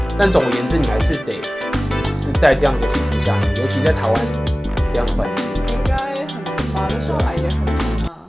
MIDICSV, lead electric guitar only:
0, 0, Header, 1, 2, 480
1, 0, Start_track
1, 0, Tempo, 606061
1, 1860, Time_signature, 4, 2, 24, 8
1, 6395, End_track
2, 0, Start_track
2, 0, Title_t, "Lead electric guitar"
2, 0, Program_c, 0, 29
2, 176, Note_on_c, 0, 72, 88
2, 266, Note_off_c, 0, 72, 0
2, 317, Note_on_c, 0, 72, 80
2, 383, Note_off_c, 0, 72, 0
2, 797, Note_on_c, 0, 74, 93
2, 945, Note_off_c, 0, 74, 0
2, 1140, Note_on_c, 0, 74, 91
2, 1311, Note_off_c, 0, 74, 0
2, 1514, Note_on_c, 0, 69, 91
2, 1664, Note_off_c, 0, 69, 0
2, 2471, Note_on_c, 0, 71, 89
2, 2556, Note_off_c, 0, 71, 0
2, 2577, Note_on_c, 0, 71, 89
2, 2688, Note_off_c, 0, 71, 0
2, 2710, Note_on_c, 0, 74, 93
2, 3056, Note_off_c, 0, 74, 0
2, 6395, End_track
0, 0, End_of_file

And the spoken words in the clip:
但总而言之，你还是得是在这样的一个体制下面，尤其在台湾这样的环境，应该很难吧？在上海也很难呐、啊。